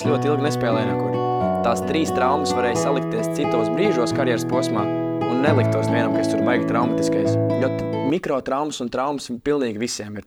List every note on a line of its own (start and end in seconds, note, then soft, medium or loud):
0.05 1.40 B2 medium
0.05 1.13 F#4 medium
0.46 1.81 B3 medium
0.72 2.49 D4 medium
1.14 2.07 F#4 medium
1.40 2.75 F#2 medium
1.82 2.72 B3 medium
2.08 2.75 F#4 medium
2.50 2.72 D4 medium
2.75 5.45 E3 medium
2.75 3.43 G#4 medium
3.18 4.51 E4 medium
3.44 3.83 G#4 medium
3.85 4.77 G#4 medium
4.11 5.46 B2 medium
4.52 5.42 E4 medium
4.78 5.20 G#4 medium
5.21 5.43 G#4 medium
5.46 7.23 A2 medium
5.46 6.55 E3 medium
5.46 5.87 C#4 medium
5.46 6.13 E4 medium
5.46 6.82 A4 medium
5.89 8.10 C#4 medium
6.14 7.49 E4 medium
6.56 8.10 E3 medium
6.82 7.92 B4 medium
7.25 8.10 A2 medium
7.50 8.10 E4 medium
7.93 8.10 A4 medium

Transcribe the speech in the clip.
es ļoti ilgi nespēlēju nekur. Tās trīs traumas varēja salikties citos brīžos karjeras posmā. Un neliktos nevienam, kas tur baigi traumatiskais. Jo mikrotraumas un traumas pilnīgi visiem ir.